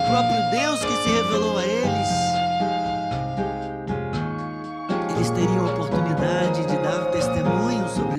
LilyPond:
<<
  \new Staff \with { instrumentName = "String section" } { \time 4/4 \key ees \mixolydian \tempo 4 = 118 << { r1 | r1 | des'''1 | ees'''1 | } \\ { r1 | r1 | <aes' f''>1~ | <aes' f''>1 | } >> }
  \new Staff \with { instrumentName = "Fiddle" } { \time 4/4 \key ees \mixolydian f''4 ees''8 d''4 c''4 f''8~ | f''2. r4 | r1 | r1 | }
  \new Staff \with { instrumentName = "Grand piano" } { \time 4/4 \key ees \mixolydian r2. r8 g''8~ | g''8 r2. r8 | r4. g'8 aes'8 bes'8 des''8 b'8 | c''8 bes'8 \tuplet 3/2 { c''8 des''8 c''8 } des''8 bes'8 r4 | }
  \new Staff \with { instrumentName = "Grand piano" } { \clef bass \time 4/4 \key ees \mixolydian r1 | r1 | r4. <f aes des'>4. r8 <f aes des'>8 | <f aes des'>8 r2 <f aes des'>8 r4 | }
  \new Staff \with { instrumentName = "Nylon-string guitar" } { \time 4/4 \key ees \mixolydian << { <d' aes' c''>4. <d' aes' c''>4 <d' aes' c''>4 <aes ees' g'>8~ | <aes ees' g'>4 <aes ees' g'>4. <aes ees' g'>4 <aes des' f'>8~ | <aes des' f'>4 r8 <aes des' f'>4 <aes des' f'>4 <aes des' f'>8 | <aes des' f'>8 r8 <aes des' f'>4. <aes des' f'>4 <aes c' g'>8 | } \\ { bes2 f2 | f2 c2 | ees2 bes,2 | ees2 bes,2 | } >> }
  \new Staff \with { instrumentName = "Fingered electric bass" } { \clef bass \time 4/4 \key ees \mixolydian bes,,2 f,8 f,4 g,,8 | f,,2 c,8 c,4 f,,8 | ees,2 bes,,8 bes,,4 ees,8 | ees,2 bes,,8 bes,,4 ees,8 | }
  \new DrumStaff \with { instrumentName = "Drums" } \drummode { \time 4/4 <hh bd ss>8 hh8 hh8 <hh bd ss>8 <hh bd>8 hh8 <hh ss>8 hh8 | <hh bd>8 <hh ss>8 hh8 <hh bd>8 <hh bd ss>8 hh8 hh8 <hh bd>8 | <hh bd ss>8 hh8 hh8 <hh ss>8 <hh bd>8 hh8 <hh ss>8 <hh bd>8 | <hh bd>8 <hh ss>8 hh8 hh8 <hh bd ss>8 hh8 hh8 <hh bd>8 | }
>>